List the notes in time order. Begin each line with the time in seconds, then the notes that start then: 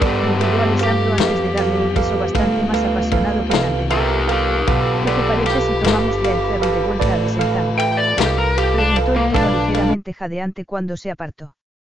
0.01 G2 B3 A4 A#4 B4 D5 F#5, kick, ride
0.06 G4
0.39 G3 B3 F4 A4 B4 E5, ride
0.44 G4
0.79 A4 B4 F5, ride
0.84 G4
1.18 F2 A4 B4 F5, snare, ride
1.57 A4 B4 F5, ride
1.96 A4 B4 F5, kick, ride
2.35 D2 A4 B4 F5, kick, ride
2.73 A4 B4 F5, ride
3.11 A4 B4 F5, kick, ride
3.50 C2 A4 B4 F5, snare, ride
3.90 G4 A4 A#4 B4 E5, ride
4.27 A4 B4 F5, ride
4.32 G4 A#4
4.67 B1 B3 F4 G4 A4 B4 F5, kick, ride
5.06 B3 G4 A4 B4 D5, ride
5.45 G4 A4 B4 F5, snare, ride
5.84 G1 A4 B4 F5, snare, ride
6.24 A4 B4 F5, ride
6.61 A4 B4 F5, ride
7.00 A1 A4 B4 D5, kick, ride
7.39 A4 B4 F5, ride
7.77 A4 B4 E5 G5, ride
7.97 D5
8.17 C2 G4 A4 B4 F5, snare, ride
8.38 A#4
8.57 G4 A4 B4 F5, ride
8.78 D4
8.96 A4 B4 F5, ride
9.16 A#3
9.33 B1 A3 D4 F4 A4 B4 F5, kick, ride
9.74 A4 B4 F5, ride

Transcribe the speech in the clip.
murmuró Alessandro antes de darle un beso bastante más apasionado que el anterior. ¿Qué te parece si tomamos ya el ferry de vuelta a Desenzano? Preguntó en tono ligeramente jadeante cuando se apartó.